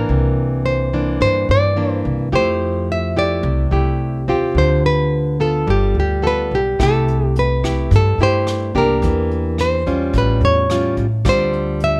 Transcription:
Already playing: E3 A#3 D4 A#4
0.09 C2 C3
0.66 C5
0.93 E3 A#3 D4
1.21 G2 C5
1.49 G2 D5
1.76 E3 A#3 D4
2.05 C2
2.32 F2 F3 A3 E4 G4 C5
2.92 E5
3.16 A3 E4 G4 D5
3.43 C2 C3
3.71 C2 A3 E4 G4
4.28 D#2 C4 F4 G4
4.55 D2 D3 C5
4.86 B4
5.40 B3 F4 A4
5.67 G1 G3 G4
5.95 D2
6.00 G4
6.22 B3 F4 A4
6.27 B4
6.51 B1 G4
6.79 C2 C3 A3 E4 G4 A4, kick, cross-stick, closed hi-hat
7.08 closed hi-hat
7.26 G4
7.36 B4, closed hi-hat
7.64 A3 E4 G4, kick, cross-stick, closed hi-hat
7.91 G2, kick, closed hi-hat
7.96 A4
8.18 G2 A3 E4 G4, closed hi-hat
8.23 C5
8.47 cross-stick, closed hi-hat
8.75 C2 A#3 D4 G4 A#4, kick, closed hi-hat
9.02 E2 E3, kick, closed hi-hat
9.31 closed hi-hat
9.58 C5, cross-stick, closed hi-hat
9.86 G3 C#4 F4, kick, closed hi-hat
10.13 A1 A2, kick, closed hi-hat
10.18 B4
10.41 E2, closed hi-hat
10.45 C#5
10.70 G3 C#4 F4, cross-stick, closed hi-hat
10.97 A1, kick, closed hi-hat
11.25 D2 D3 G3 C4 F4, kick, cross-stick, closed hi-hat
11.29 C5
11.53 closed hi-hat
11.80 E5, closed hi-hat

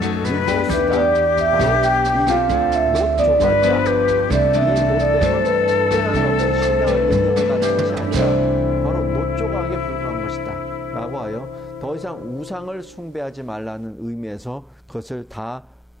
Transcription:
Already playing: F#2 D#4 A4 B4 F#5
0.02 F#3 A3 D#4, cross-stick, snare
0.24 B4, snare
0.47 B3 D4 G4, kick, snare
0.67 E2 E3 D4 G4 B4, kick, cross-stick, snare
0.73 B4 E5
0.92 B3 D4 G4 D5, snare
1.15 snare
1.37 E5, kick, snare
1.59 B1 B2 B3 D4 G4, kick, cross-stick, snare
1.82 G5, snare
2.04 snare
2.27 C4 F4 A4 F5, kick, cross-stick, snare
2.48 D2 D3 D4 A4 C5, kick, snare
2.54 F4
2.71 E5, snare
2.95 cross-stick, snare
3.17 F3 B3 D4 D5, kick, snare
3.38 G1 G2 D4 G4 B4, kick, snare
3.42 B4 F5
3.62 F3 B3 D4 C5, cross-stick, snare
3.85 G4 B4, snare
4.07 kick, snare
4.29 C2 C3 E3 A3 D4 A4 D5, kick, cross-stick, snare
4.33 C4 E5
4.53 E3 A3 D4 E5, snare
4.75 snare
4.98 D5, kick, snare
5.21 G2 E3 A3 D4 C5, kick, cross-stick, snare
5.44 B4, snare
5.67 snare
5.90 E3 A3 D4 A4, kick, cross-stick, snare
6.11 C2 C3 E3 A3 C4 D4 A4, kick, snare
6.15 D4 E5
6.38 C5, snare
6.62 C5, cross-stick, snare
6.86 E3 A3 D4 B4, kick, snare
7.10 G2, kick, snare
7.36 E3 A3 D4, cross-stick, snare
7.60 D4 G4 A4 C5 E5, snare
7.78 mid tom
7.90 E4
7.97 floor tom
8.07 D4 A4
8.13 C2 C3 E3 E4 C5, kick, snare
8.17 A3 D4 C5 E5

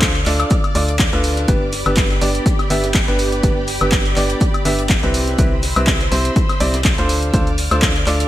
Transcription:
Already playing: D2 D4 F4 A4 C5 D5 D6 F6
0.02 kick, snare, clap, closed hi-hat, shaker
0.15 closed hi-hat
0.26 D2 D4 F4 A4 D5, clap, open hi-hat, shaker
0.40 closed hi-hat, high woodblock
0.50 kick, closed hi-hat, shaker
0.64 closed hi-hat, high woodblock
0.75 D2 D4 F4 A4 D5, snare, open hi-hat, shaker
0.88 closed hi-hat
0.99 kick, snare, clap, closed hi-hat, shaker
1.13 D2 D4 F4 A4 B4, closed hi-hat
1.24 open hi-hat, shaker
1.37 snare, closed hi-hat
1.48 G1 B3 D4 G4 B4 D5 B5, kick, closed hi-hat, shaker
1.72 snare, open hi-hat, shaker
1.86 G1 B3 D4 G4 B4, closed hi-hat, high woodblock
1.97 kick, snare, clap, closed hi-hat, shaker
2.10 snare, closed hi-hat
2.21 G1 B3 D4 G4 D5, open hi-hat, shaker
2.35 closed hi-hat
2.46 kick, closed hi-hat, shaker
2.59 snare, closed hi-hat, high woodblock
2.70 G1 B3 D4 G4 E5, open hi-hat, shaker
2.84 snare, closed hi-hat
2.94 kick, snare, clap, closed hi-hat, shaker
3.08 G1 B3 D4 G4 B4, closed hi-hat
3.19 open hi-hat, shaker
3.32 closed hi-hat
3.43 G1 B3 D4 G4 B4, kick, closed hi-hat, shaker
3.67 open hi-hat, shaker
3.81 G1 B3 D4 G4 B4, snare, high woodblock
3.92 kick, snare, clap, closed hi-hat, shaker
4.06 closed hi-hat
4.16 G1 B3 D4 G4 D5, clap, open hi-hat, shaker
4.30 closed hi-hat
4.41 kick, closed hi-hat, shaker
4.54 closed hi-hat, high woodblock
4.65 G1 B3 D4 G4 E5, snare, open hi-hat, shaker
4.79 closed hi-hat
4.89 kick, snare, clap, closed hi-hat, shaker
5.03 C2 C4 E4 G4 B4, closed hi-hat
5.14 C5 E6, open hi-hat, shaker
5.28 snare, closed hi-hat
5.38 C2 C4 E4 G4 B4, kick, closed hi-hat, shaker
5.63 snare, open hi-hat, shaker
5.76 C2 C4 E4 G4 B4, closed hi-hat, high woodblock
5.87 kick, snare, clap, closed hi-hat, shaker
6.00 snare, closed hi-hat
6.12 C2 C4 E4 G4 C5, open hi-hat, shaker
6.25 closed hi-hat
6.36 kick, closed hi-hat, shaker
6.49 snare, closed hi-hat, high woodblock
6.60 C2 C4 E4 G4 D5, open hi-hat, shaker
6.74 snare, closed hi-hat
6.84 kick, snare, clap, closed hi-hat, shaker
6.98 D2 D4 F4 A4 C5, closed hi-hat
7.09 D5 D6 F6, open hi-hat, shaker
7.23 closed hi-hat
7.34 D2 D4 F4 A4 C5, kick, closed hi-hat, shaker
7.47 closed hi-hat
7.58 open hi-hat, shaker
7.71 D2 D4 F4 A4 C5, snare, closed hi-hat, high woodblock
7.82 kick, snare, clap, closed hi-hat, shaker
7.96 closed hi-hat
8.07 D2 D4 F4 A4 D5, clap, open hi-hat, shaker
8.20 closed hi-hat

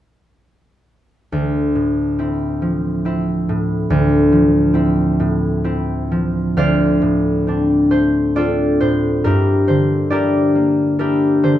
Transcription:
1.32 D2
1.75 A2
2.19 C4 E4
2.62 F3
3.05 C4 E4
3.49 A2
3.90 D2
4.32 F3
4.74 C4 E4
5.20 A2
5.64 C4 E4
6.12 F3
6.57 D2 C5 D5 F5
7.02 A2
7.47 C4 D4
7.91 A3 C5
8.36 C4 D4 F4 A4 D5
8.81 A2 C5
9.24 G2 E4 G4 A#4
9.68 D3 C5
10.10 D4 E4 G4 A#4 D5
10.55 A#3
10.99 D4 E4 G4 A#4
11.43 D3 C5

